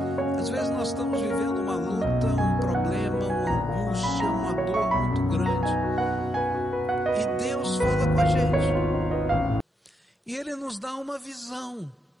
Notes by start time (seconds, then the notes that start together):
Already playing: F#2 C#3 F#3 A#3 C#4 D#5 F5 F#5
0.01 F#4
0.18 C#4 C#5
0.40 A#3
0.57 C#4 D#5
0.78 A#3
0.97 C#4
1.13 A#3 C#5
1.30 C#4 A#4
1.51 F#4
1.69 A#3
1.86 F#3
2.01 B1 D#5
2.22 F#2
2.38 F#3 G#5
2.58 B3
2.75 D#4 F#5
2.95 F#4
3.13 B4
3.30 F#4 G#5
3.47 A#1 A#5
3.68 A#2
3.87 F#3
4.03 C#4 B5
4.20 E4 A#5
4.41 F#4
4.58 C#5
4.74 E5 C#6
4.91 B1 B5
5.11 F#2
5.30 F#3
5.46 B3 A#5
5.63 D#4 G#5
5.83 F#4
5.98 B4 F#5
6.19 F#4
6.34 B4 G#5
6.54 F#4
6.73 B4
6.89 F#4 F#5
7.06 B4 D#5
7.28 F#4
7.44 B3
7.64 F#3
7.80 G#1 B4
8.02 D#2
8.18 F3 F5
8.38 B3
8.53 D#4 C#5
8.75 F4
8.94 D#4
9.11 B3 D#5
9.29 A1 F5
9.50 A2